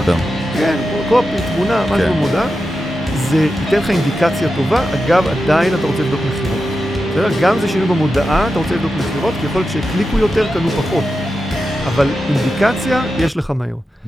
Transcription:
0.00 0.50 G1 loud
0.00 0.19 C2 medium
0.00 1.37 C2 loud
0.00 0.19 G2 loud
0.00 1.36 G2 loud
0.00 0.20 C3 loud
0.00 1.41 C3 loud
0.00 0.26 C5 medium
0.00 0.27 F5 medium
0.19 0.54 C2 medium
0.19 0.53 G2 medium
0.19 0.55 C3 medium
0.19 kick medium
0.28 0.53 C5 medium
0.28 0.55 F5 medium
0.38 snare soft
0.53 1.34 A#1 loud
0.53 1.04 C2 loud
0.53 1.04 G2 loud
0.53 1.05 C3 loud
0.53 snare loud
0.53 open hi-hat medium
0.58 3.05 D#5 loud
1.05 1.38 C2 medium
1.05 1.38 G2 medium
1.05 1.40 C3 medium
1.38 2.19 C1 loud
1.38 1.88 C2 loud
1.38 1.88 G2 loud
1.38 1.89 C3 loud
1.38 kick loud
1.38 open hi-hat medium
1.88 2.22 C2 medium
1.88 2.22 G2 medium
1.88 2.23 C3 medium
1.88 kick medium
2.22 2.69 D#1 medium
2.22 2.72 C2 loud
2.22 2.72 G2 loud
2.22 2.73 C3 loud
2.22 snare loud
2.22 open hi-hat medium
2.72 3.04 G1 medium
2.72 3.07 C2 loud
2.72 3.07 G2 loud
2.72 3.08 C3 loud
3.07 3.53 G#1 loud
3.07 3.56 C2 loud
3.07 3.56 G2 loud
3.07 3.57 C3 loud
3.07 kick loud
3.07 open hi-hat medium
3.57 3.88 A#1 loud
3.57 3.91 C2 medium
3.57 3.91 G2 loud
3.57 3.92 C3 loud
3.57 kick medium
3.67 4.28 F5 loud
3.76 snare soft
3.91 4.72 G1 loud
3.91 4.41 C2 loud
3.91 4.41 G2 loud
3.91 4.42 C3 loud
3.91 snare loud
3.91 open hi-hat medium
4.28 4.47 D#5 loud
4.42 4.76 C2 medium
4.42 4.76 G2 medium
4.42 4.77 C3 loud
4.50 4.77 F5 medium
4.76 5.57 C1 loud
4.76 5.26 C2 loud
4.76 5.26 G2 loud
4.76 5.27 C3 loud
4.76 5.05 D#5 medium
4.76 kick loud
4.76 open hi-hat medium
5.06 5.33 A#4 loud
5.26 5.61 C2 medium
5.26 5.61 G2 medium
5.26 5.62 C3 loud
5.26 kick medium
5.36 7.84 G4 loud
5.60 6.42 D#1 medium
5.60 6.12 C2 loud
5.60 6.11 G2 loud
5.60 6.12 C3 loud
5.60 snare loud
5.60 open hi-hat medium
6.12 6.46 C2 loud
6.12 6.45 G2 loud
6.12 6.47 C3 loud
6.44 7.26 G1 loud
6.44 6.96 C2 loud
6.44 6.96 G2 medium
6.44 6.97 C3 medium
6.44 kick loud
6.44 open hi-hat medium
6.95 7.29 C2 medium
6.95 7.29 G2 loud
6.95 7.31 C3 loud
6.95 kick medium
7.13 snare soft
7.30 8.10 A#1 loud
7.30 7.80 G2 loud
7.30 7.81 C3 loud
7.30 snare loud
7.30 open hi-hat medium
7.80 8.14 C2 medium
7.80 8.14 G2 loud
7.80 8.16 C3 medium
8.14 8.95 C1 loud
8.14 8.64 C2 loud
8.14 8.64 G2 loud
8.14 8.65 C3 loud
8.14 kick loud
8.14 open hi-hat medium
8.64 8.99 C2 medium
8.64 8.99 G2 loud
8.64 9.00 C3 loud
8.64 kick medium
8.98 9.45 D#1 medium
8.98 9.49 C2 loud
8.98 9.48 G2 loud
8.98 9.50 C3 loud
8.98 snare loud
8.98 open hi-hat medium
9.49 9.80 G1 medium
9.49 9.84 C2 medium
9.49 9.83 G2 loud
9.49 9.85 C3 loud
9.83 10.29 G#1 medium
9.83 10.33 C2 medium
9.83 10.33 G2 loud
9.83 10.34 C3 loud
9.83 kick loud
9.83 open hi-hat medium
10.33 10.64 A#1 medium
10.33 10.67 C2 medium
10.33 10.67 G2 medium
10.33 10.68 C3 loud
10.33 kick medium
10.42 11.02 F5 loud
10.67 11.47 G1 loud
10.67 11.17 C2 medium
10.67 11.16 G2 medium
10.67 11.18 C3 loud
10.67 snare loud
10.67 open hi-hat medium
11.02 11.22 D#5 loud
11.17 11.51 C2 medium
11.17 11.51 G2 medium
11.17 11.52 C3 loud
11.26 11.52 F5 loud
11.51 12.32 C1 loud
11.51 12.00 C2 loud
11.51 12.01 G2 loud
11.51 12.02 C3 loud
11.51 kick loud
11.51 crash loud
11.55 11.81 D#5 medium
11.82 12.08 A#4 loud
12.01 12.35 C2 medium
12.01 12.35 G2 medium
12.01 12.36 C3 loud
12.01 kick medium
12.11 13.28 C5 loud
12.35 13.16 D#1 loud
12.35 12.84 C2 loud
12.35 12.84 G2 medium
12.35 12.85 C3 loud
12.35 snare loud
12.35 open hi-hat medium
12.85 13.19 C2 medium
12.85 13.18 G2 medium
12.85 13.20 C3 medium
13.19 13.28 G1 loud
13.19 13.28 C2 medium
13.19 13.28 G2 medium
13.19 13.28 C3 medium
13.19 kick loud
13.19 open hi-hat medium

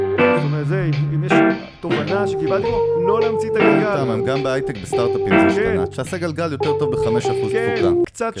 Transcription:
0.00 0.31 G2 medium
0.00 0.15 G4 medium
0.18 0.34 F3 soft
0.18 0.34 B3 medium
0.18 0.34 D4 medium
0.18 open hi-hat soft
0.36 1.28 D2 medium
0.36 open hi-hat soft
0.92 closed hi-hat soft
1.30 1.41 D2 soft
1.30 1.47 G3 medium
1.30 1.47 A#3 medium
1.30 1.48 E4 medium
1.49 2.59 C2 medium
1.49 open hi-hat soft
1.89 snare soft
2.07 2.61 G4 medium
2.07 closed hi-hat soft
2.46 open hi-hat soft
2.62 3.55 G1 medium
2.62 3.22 A#4 medium
2.62 open hi-hat soft
3.20 3.73 A4 medium
3.20 closed hi-hat soft
3.60 3.69 G1 soft
3.60 3.75 G3 medium
3.60 3.76 A#3 medium
3.60 3.76 E4 medium
3.60 open hi-hat soft
3.76 4.87 C2 medium
3.76 4.69 G4 medium
3.76 open hi-hat soft
4.35 closed hi-hat medium
4.75 open hi-hat soft
4.90 6.01 G1 medium
4.90 5.84 G4 medium
4.90 open hi-hat soft
5.31 5.47 G3 medium
5.31 5.47 A#3 medium
5.31 5.47 E4 medium
5.49 closed hi-hat soft
6.05 7.15 G1 medium
6.05 open hi-hat soft
6.60 6.63 G#4 medium
6.60 closed hi-hat medium
6.68 7.18 A4 medium
7.02 open hi-hat soft
7.19 8.04 B1 medium
7.19 open hi-hat soft
7.25 7.80 G4 medium
7.76 8.04 F4 medium
7.76 closed hi-hat medium

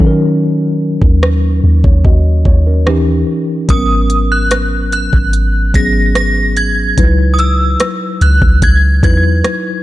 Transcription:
0.00 0.98 D#3 loud
0.00 1.48 F#3 medium
0.00 1.48 C#4 medium
0.00 1.48 D#4 medium
0.00 0.06 A4 medium
0.07 1.52 A#4 medium
1.02 1.61 D#2 medium
1.02 kick medium
1.23 cross-stick loud
1.63 1.83 D#2 loud
1.84 2.04 D#2 loud
1.84 2.04 C#5 medium
1.84 kick medium
2.05 2.44 D#2 loud
2.05 2.44 F#4 medium
2.05 2.44 D#5 medium
2.05 kick medium
2.45 3.24 D#2 medium
2.45 2.65 C#5 medium
2.45 kick medium
2.67 2.86 C#4 soft
2.67 3.06 A#4 medium
2.86 3.61 E3 medium
2.86 3.61 C#4 medium
2.86 3.61 D#4 medium
2.86 3.62 G4 medium
2.86 cross-stick loud
3.68 5.09 G#1 loud
3.68 5.17 F#3 medium
3.68 3.75 A#3 medium
3.68 5.18 C#4 medium
3.68 5.18 A#4 medium
3.68 4.27 D#6 medium
3.68 kick loud
3.68 closed hi-hat medium
3.76 5.21 B3 medium
4.10 closed hi-hat medium
4.32 4.92 F#6 medium
4.51 cross-stick loud
4.51 closed hi-hat medium
4.92 5.77 F#6 medium
4.92 closed hi-hat medium
5.13 5.72 G#1 loud
5.13 kick medium
5.33 closed hi-hat medium
5.74 6.94 G#1 loud
5.74 6.86 F#3 medium
5.74 6.86 B3 medium
5.74 6.86 C#4 medium
5.74 6.87 G#4 medium
5.74 6.15 A#6 loud
5.74 kick medium
5.74 closed hi-hat medium
6.15 6.58 A#6 loud
6.15 cross-stick loud
6.15 closed hi-hat medium
6.57 7.34 G#6 loud
6.57 closed hi-hat medium
6.98 7.77 C#2 loud
6.98 8.46 F#3 medium
6.98 8.47 D#4 medium
6.98 8.47 E4 medium
6.98 8.47 B4 medium
6.98 kick loud
6.98 closed hi-hat medium
7.34 7.40 D#6 medium
7.39 8.17 E6 medium
7.39 closed hi-hat medium
7.80 cross-stick loud
7.80 closed hi-hat medium
8.21 8.41 C#2 loud
8.21 8.64 F#6 medium
8.21 closed hi-hat medium
8.42 8.61 C#2 loud
8.42 kick medium
8.62 9.02 C#2 loud
8.62 8.78 G#6 medium
8.62 kick medium
8.62 closed hi-hat medium
9.03 9.43 E2 loud
9.03 9.83 F#3 medium
9.03 9.83 D#4 medium
9.03 9.83 E4 medium
9.03 9.83 B4 medium
9.03 9.82 G#6 medium
9.03 kick medium
9.03 closed hi-hat medium
9.44 cross-stick loud
9.44 closed hi-hat medium

